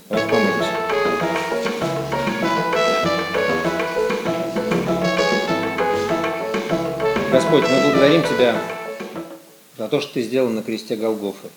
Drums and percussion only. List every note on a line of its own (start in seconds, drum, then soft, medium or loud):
0.13 high bongo medium
0.13 high conga soft
0.13 long guiro medium
0.29 high bongo soft
0.29 high conga soft
0.29 high timbale medium
0.29 claves medium
0.44 high bongo medium
0.44 high conga medium
0.44 short guiro medium
0.59 high bongo soft
0.59 high conga soft
0.59 short guiro medium
0.74 high bongo medium
0.74 high conga soft
0.74 high timbale medium
0.74 long guiro medium
0.90 high bongo soft
0.90 high conga soft
0.90 high timbale medium
0.90 claves medium
1.04 high bongo soft
1.04 low bongo medium
1.04 high conga soft
1.04 low timbale medium
1.04 short guiro medium
1.20 high timbale medium
1.20 short guiro medium
1.35 high bongo medium
1.35 high conga soft
1.35 high timbale medium
1.35 long guiro medium
1.35 claves medium
1.50 high bongo soft
1.50 high conga soft
1.65 high bongo medium
1.65 high conga medium
1.65 high timbale medium
1.65 short guiro medium
1.65 claves medium
1.81 high bongo soft
1.81 high conga soft
1.81 high timbale medium
1.81 short guiro medium
1.96 high bongo medium
1.96 high conga soft
1.96 long guiro medium
2.12 high bongo soft
2.12 high conga soft
2.12 high timbale medium
2.27 high bongo soft
2.27 low bongo medium
2.27 high conga medium
2.27 high timbale medium
2.27 short guiro medium
2.27 claves medium
2.42 high conga medium
2.42 short guiro medium
2.56 high bongo medium
2.56 high conga soft
2.56 long guiro medium
2.73 high bongo soft
2.73 high conga soft
2.73 high timbale medium
2.73 claves medium
2.87 high bongo medium
2.87 high conga medium
2.87 short guiro medium
3.02 high bongo soft
3.02 high conga soft
3.02 short guiro medium
3.17 high bongo medium
3.17 high conga soft
3.17 high timbale medium
3.34 high bongo soft
3.34 high conga soft
3.34 high timbale medium
3.34 claves medium
3.49 high bongo soft
3.49 low bongo medium
3.49 high conga soft
3.49 low timbale medium
3.49 short guiro medium
3.64 high timbale medium
3.64 short guiro medium
3.79 high bongo medium
3.79 high conga soft
3.79 high timbale loud
3.79 long guiro medium
3.79 claves medium
3.94 high bongo soft
3.94 high conga soft
4.10 high bongo medium
4.10 high conga medium
4.10 high timbale medium
4.10 short guiro medium
4.10 claves medium
4.25 low bongo loud
4.25 high conga soft
4.25 high timbale medium
4.25 short guiro medium
4.40 low bongo medium
4.40 high conga soft
4.40 long guiro medium
4.56 low bongo medium
4.56 high conga medium
4.56 high timbale medium
4.71 low bongo medium
4.71 low conga medium
4.71 high timbale medium
4.71 low timbale medium
4.71 short guiro medium
4.71 claves medium
4.86 low bongo medium
4.86 low conga medium
4.86 short guiro medium
5.01 high bongo medium
5.01 high conga soft
5.01 long guiro medium
5.17 high bongo soft
5.17 high conga soft
5.17 high timbale medium
5.17 claves medium
5.31 high bongo medium
5.31 high conga medium
5.31 short guiro medium
5.48 high bongo soft
5.48 high conga soft
5.48 short guiro medium
5.63 high bongo medium
5.63 high conga soft
5.63 high timbale medium
5.63 long guiro medium
5.78 high bongo soft
5.78 high conga soft
5.78 high timbale medium
5.78 claves medium
5.93 high bongo soft
5.93 low bongo medium
5.93 high conga soft
5.93 short guiro medium
6.09 high timbale medium
6.09 short guiro medium
6.23 high bongo medium
6.23 high conga soft
6.23 high timbale loud
6.23 long guiro medium
6.23 claves medium
6.39 high bongo soft
6.39 high conga soft
6.54 high bongo medium
6.54 high conga medium
6.54 high timbale loud
6.54 short guiro medium
6.54 claves medium
6.69 high bongo soft
6.69 high conga soft
6.69 high timbale medium
6.69 short guiro medium
6.85 high bongo medium
6.85 high conga soft
6.85 long guiro medium
7.00 high bongo soft
7.00 high conga soft
7.00 high timbale medium
7.16 high bongo soft
7.16 low bongo medium
7.16 high conga medium
7.16 high timbale medium
7.16 low timbale medium
7.16 short guiro medium
7.16 claves medium
7.31 high conga medium
7.31 short guiro medium
7.46 high bongo medium
7.46 high conga soft
7.46 long guiro medium
7.62 high bongo soft
7.62 high conga soft
7.62 high timbale medium
7.62 claves medium
7.77 high bongo medium
7.77 high conga medium
7.77 short guiro medium
7.93 high bongo soft
7.93 high conga soft
7.93 short guiro medium
8.08 high bongo medium
8.08 high conga soft
8.08 high timbale medium
8.08 long guiro medium
8.23 high bongo soft
8.23 high conga soft
8.23 high timbale medium
8.23 claves medium
8.39 high bongo soft
8.39 low bongo medium
8.39 high conga soft
8.39 low timbale medium
8.39 short guiro medium
8.54 high timbale medium
8.54 short guiro medium
8.69 high bongo medium
8.69 high conga soft
8.69 high timbale medium
8.69 long guiro medium
8.69 claves medium
8.85 high bongo soft
8.85 high conga soft
9.00 high bongo medium
9.00 high conga medium
9.00 high timbale medium
9.00 short guiro medium
9.00 claves medium
9.16 high bongo medium
9.16 high timbale loud
9.16 short guiro medium
9.31 high bongo medium
9.31 high timbale medium
9.45 low bongo loud
9.45 high conga soft
9.61 low bongo medium
9.61 high conga medium
9.61 short guiro medium
9.61 claves medium
9.76 low bongo medium
9.76 high conga medium
9.76 low timbale medium
9.76 short guiro medium